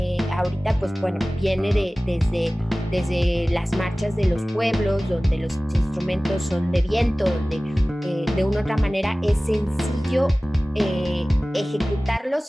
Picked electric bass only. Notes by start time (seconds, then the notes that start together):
Already playing: G1
0.20 G1
0.45 G1
0.83 G2
1.21 F1
1.58 G2
1.96 B1
2.21 A1
2.59 A1
2.97 C2
3.35 A1
3.73 A1
3.97 A1
4.36 A2
4.74 G1
4.99 B1
5.24 C2
5.50 D2
5.75 D2
6.13 D2
6.51 F2
6.89 D2
7.27 D2
7.52 D2
7.89 D3
8.27 C2
8.65 D3
9.03 F2
9.28 D2
9.66 D2
10.04 F2
10.43 D2
10.80 D2
11.06 D2
11.42 D3
11.81 C2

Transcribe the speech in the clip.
ahorita, pues bueno, viene de, desde desde las marchas de los pueblos, donde los instrumentos son de viento, donde eh, de una u otra manera es sencillo eh, ejecutarlos